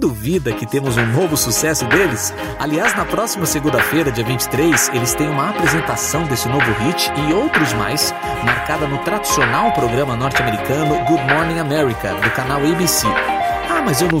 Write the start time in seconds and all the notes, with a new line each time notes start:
0.50 G#2 C3 F3 G#3 C4 D#4 G#4
0.86 G#2 F3 G#3 C4 F4
0.98 clap
1.21 G#2 F3 G#3 C4 D#4
1.56 G#2 F3 G#3 C4 D#4
1.79 G#2 F3 G#3 C4 G#4
1.92 clap
2.03 G#2 F3 G#3 C4 F4
2.38 G#2 F3 G#3 C4 D#4
2.73 G#2 F3 G#3 C4 F4
2.85 clap
3.08 G#2 F3 G#3 C4 D#4
3.43 G#2 F3 G#3 C4 D#4
3.67 G#2 F3 G#3 C4 G#4
3.79 clap
3.90 G#2 F3 G#3 C4 F4
4.25 F3 G#3 C4 F4
4.61 F3 G#3 C4 G4
4.73 clap
4.96 F3 G#3 C4 F4
5.31 F3 G#3 C4 F4
5.54 F3 G#3 C4 G#4
5.67 clap
5.78 F3 G#3 C4 G4
6.13 F3 G#3 C4 F4
6.48 F3 G#3 C4 G4
6.60 clap
6.83 F3 G#3 C4 F4
7.18 F3 G#3 C4 F4
7.30 F3 G#3 C4 G4
7.54 clap
7.65 F3 G#3 C4 D#4
8.01 C#3 F3 G#3 C#4 F4
8.35 F3 G#3 C#4 G#4
8.48 clap
8.71 F3 G#3 C#4 F4
9.06 F3 G#3 C#4 F4
9.29 F3 G#3 C#4 A#4 C6
9.42 clap
9.53 F3 G#3 C#4 G#4 G#5
9.65 F5
9.88 F3 G#3 C#4 F4
10.23 F3 G#3 C#4 G#4
10.36 F5, clap
10.47 F5
10.58 F3 G#3 C#4 F4
10.82 F5
10.93 F3 G#3 C#4 F4
11.06 F5
11.17 F3 G#3 C#4 A#4
11.29 clap
11.40 F3 G#3 C#4 G#4
11.76 A#2 D#3 G3 A#3 D#4 G4
12.10 G3 A#3 D#4 A#4
12.23 clap
12.46 G3 A#3 D#4 G4
12.81 G3 A#3 D#4 G4
13.05 G3 A#3 D#4 C5 C6
13.17 clap
13.28 G3 A#3 D#4 A#4 G5
13.40 F5
13.63 G3 A#3 D#4 F4 G4
13.75 clap
13.98 G3 A#3 D#4 A#4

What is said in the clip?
duvida que temos um novo sucesso deles? Aliás, na próxima segunda-feira, dia 23, eles têm uma apresentação desse novo hit e outros mais, marcada no tradicional programa norte-americano Good Morning America, do canal ABC. Ah, mas eu não